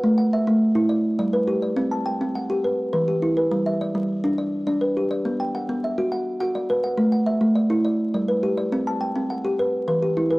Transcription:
\new Staff \with { instrumentName = "Kalimba" } { \time 12/8 \key g \major \tempo 4. = 138 << { fis''8 fis''8 e''4. r8 d''4 d''8 b'4 d''8~ | d''8 a''8 g''4 fis''4 b'4 b'8 g'4 b'8~ | b'8 e''8 d''4. r8 d''4 d''8 b'4 d''8~ | d''8 g''8 fis''4 e''4 fis''4 fis''8 d''4 fis''8~ |
fis''8 fis''8 e''4 d''4 d''4 d''8 b'4 d''8~ | d''8 a''8 g''4 fis''4 b'4 b'8 g'4 b'8 | } \\ { a4 r8 a4 e'8 r4 g4 g'4 | c'4 r8 c'4 g'8 r4 e4 e'4 | g4 r8 g4 d'4 r8 d'4 g'4 | b4 r8 b4 fis'4 r8 fis'4 b'4 |
a4 r8 a4 e'8 r4 g4 g'4 | c'4 r8 c'4 g'8 r4 e4 e'4 | } >> }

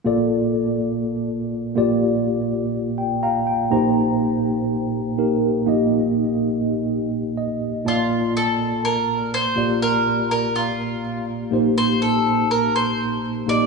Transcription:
<<
  \new Staff \with { instrumentName = "Mandolin" } { \time 4/4 \key bes \major \tempo 4 = 123 r1 | r1 | r1 | r1 |
f'4 a'4 bes'4 c''4 | bes'4 bes'8 f'4. r4 | c''8 a'4 bes'8 c''4. d''8 | }
  \new Staff \with { instrumentName = "Tine electric piano" } { \time 4/4 \key bes \major << { r1 | r2 g''8 <f'' g'' bes''>8 g''8 bes''8 | r1 | r2. ees''4 |
r1 | r1 | r1 | } \\ { <bes f' a' d''>2.~ <bes f' a' d''>8 <bes f' g' d''>8~ | <bes f' g' d''>2.~ <bes f' g' d''>8 <bes ees' g' c''>8~ | <bes ees' g' c''>2~ <bes ees' g' c''>8 <bes ees' g' bes'>4 <bes ees' g' ees''>8~ | <bes ees' g' ees''>2.~ <bes ees' g' ees''>8 r8 |
<bes f' d'' a''>2.~ <bes f' d'' a''>8 <bes f' g' d''>8~ | <bes f' g' d''>2.~ <bes f' g' d''>8 <bes ees' g' c''>8~ | <bes ees' g' c''>2.~ <bes ees' g' c''>8 <bes ees' g' ees''>8 | } >> }
  \new Staff \with { instrumentName = "Tine electric piano" } { \clef bass \time 4/4 \key bes \major <bes,, bes,>2.~ <bes,, bes,>8 <bes,, bes,>8~ | <bes,, bes,>2.~ <bes,, bes,>8 <bes,, bes,>8~ | <bes,, bes,>2.~ <bes,, bes,>8 <bes,, bes,>8~ | <bes,, bes,>2.~ <bes,, bes,>8 r8 |
<bes,, bes,>2.~ <bes,, bes,>8 <bes,, bes,>8~ | <bes,, bes,>2.~ <bes,, bes,>8 <bes,, bes,>8~ | <bes,, bes,>2.~ <bes,, bes,>8 <bes,, bes,>8 | }
>>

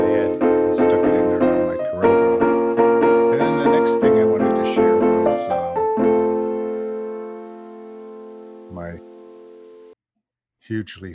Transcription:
\new Staff \with { instrumentName = "Upright piano" } { \time 4/4 \key f \major \tempo 4 = 121 << { r2. c''8 ees''8~ | ees''8 r2. r8 | r2 r8 <d'' f''>8 <c'' g''>8 <a' a''>8~ | <a' a''>8 r2. r8 |
r1 | } \\ { <c' ees' f' a'>8 r16 <c' ees' f' a'>8 r16 <c' ees' f' a'>8 <c' ees' f' a'>8 r16 <c' ees' f' c''>8 r8. | <bes des' f' bes'>8 r16 <bes des' f' bes'>8 r16 <bes des' f' bes'>8 <bes des' f' bes'>8 r16 <bes des' f' bes'>8 <bes des' f' bes'>8 r16 | <a c' f' a'>8 r16 <a c' f' g'>8 r16 <a c' f' a'>8 <a c' f' a'>8 r4. | <a c' f' a'>1~ |
<a c' f' a'>1 | } >> }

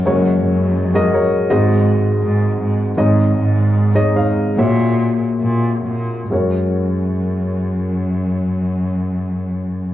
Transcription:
<<
  \new Staff \with { instrumentName = "Upright piano" } { \time 4/4 \key fis \major \tempo 4 = 72 <gis fis' ais' cis''>4~ <gis fis' ais' cis''>16 <gis fis' ais' dis''>16 <gis fis' ais' cis''>8 <gis fis' bis' dis''>2 | <gis dis' cis'' dis''>4~ <gis dis' cis'' dis''>16 <gis dis' cis'' dis''>16 <gis dis' cis'' eis''>8 <ais fis' cis'' e''>2 | <gis fis' ais' cis''>1 | }
  \new Staff \with { instrumentName = "Upright piano" } { \clef bass \time 4/4 \key fis \major <fis,, fis,>2 <gis,, gis,>2 | <gis,, gis,>2 <ais,, ais,>2 | fis,1 | }
  \new Staff \with { instrumentName = "Cello" } { \clef bass \time 4/4 \key fis \major fis,8 fis,4. gis,4 gis,8 gis,8 | gis,8 gis,4. ais,4 ais,8 ais,8 | fis,1 | }
>>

